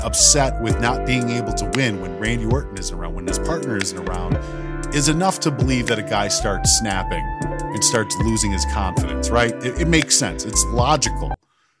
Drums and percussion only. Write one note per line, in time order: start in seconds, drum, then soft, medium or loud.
0.01 closed hi-hat medium
0.70 kick loud
0.70 closed hi-hat medium
1.21 closed hi-hat medium
1.73 finger snap loud
1.73 closed hi-hat medium
2.25 closed hi-hat medium
2.51 kick medium
2.77 closed hi-hat medium
3.28 closed hi-hat medium
3.46 closed hi-hat medium
3.63 closed hi-hat medium
3.80 finger snap loud
3.80 closed hi-hat medium
3.97 closed hi-hat medium
4.07 cross-stick medium
4.14 closed hi-hat medium
4.32 kick loud
4.83 closed hi-hat medium
5.35 closed hi-hat medium
5.61 kick medium
5.87 finger snap loud
5.87 closed hi-hat medium
6.39 closed hi-hat medium
6.65 kick medium
6.91 closed hi-hat medium
7.42 closed hi-hat medium
7.59 closed hi-hat medium
7.77 closed hi-hat medium
7.94 finger snap loud
7.94 closed hi-hat medium
8.11 closed hi-hat medium
8.20 kick medium
8.20 cross-stick medium
8.28 closed hi-hat medium
8.97 kick loud
8.97 closed hi-hat medium
9.49 closed hi-hat medium
10.00 finger snap loud
10.00 closed hi-hat medium
10.53 closed hi-hat medium
10.78 kick medium
11.05 closed hi-hat medium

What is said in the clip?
upset with not being able to win when Randy Orton isn't around, when his partner isn't around, is enough to believe that a guy starts snapping and starts losing his confidence, right? It, it makes sense. It's logical.